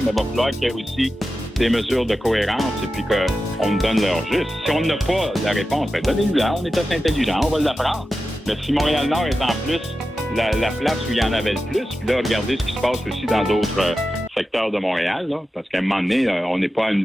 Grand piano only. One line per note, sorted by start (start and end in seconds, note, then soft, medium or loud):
0.00 0.14 B4 medium
2.58 3.07 A4 medium
3.11 3.29 C#5 medium
3.27 3.35 B4 medium
3.62 4.27 A4 medium
4.31 4.63 B4 medium
4.65 5.65 C#5 medium
8.79 9.51 F#4 medium
9.49 10.14 C#5 medium
10.18 10.51 B4 medium
10.52 11.17 B4 medium
13.28 13.99 A4 medium
13.97 14.28 E5 loud